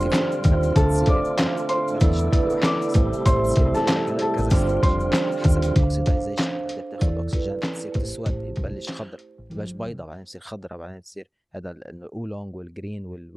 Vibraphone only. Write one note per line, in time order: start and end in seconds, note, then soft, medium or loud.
0.00 0.78 G3 medium
0.00 0.75 D4 medium
0.00 0.78 F4 medium
0.00 0.76 C5 medium
0.75 1.67 D4 medium
0.75 1.68 A4 medium
0.75 1.68 C5 medium
0.75 1.68 F5 medium
1.98 2.25 E4 loud
1.98 2.26 A4 medium
1.98 2.27 D5 loud
2.31 2.91 E4 medium
2.31 2.95 A4 medium
2.31 2.95 B4 medium
2.92 3.94 A3 medium
2.92 3.95 E4 medium
2.92 3.95 G4 medium
2.92 3.95 C5 medium
4.50 4.76 G3 medium
4.50 4.77 D4 medium
4.50 4.77 F4 medium
4.50 4.77 C5 medium
4.81 5.51 G3 medium
4.81 5.51 D4 medium
4.81 5.52 F4 medium
4.81 5.52 C5 medium
5.75 6.67 D4 medium
5.75 6.68 A4 medium
5.75 6.68 C5 medium
5.75 6.69 F5 medium
6.98 7.25 E4 loud
6.98 7.26 A4 medium
6.98 7.27 D5 loud
7.31 7.91 E4 medium
7.31 7.95 A4 medium
7.31 7.95 B4 medium
7.92 8.94 A3 medium
7.92 8.95 E4 medium
7.92 8.95 G4 medium
7.92 8.95 C5 medium
9.50 9.76 G3 medium
9.50 9.77 D4 medium
9.50 9.77 F4 medium
9.50 9.77 C5 medium
9.81 10.51 G3 medium
9.81 10.51 D4 medium
9.81 10.52 F4 medium
9.81 10.52 C5 medium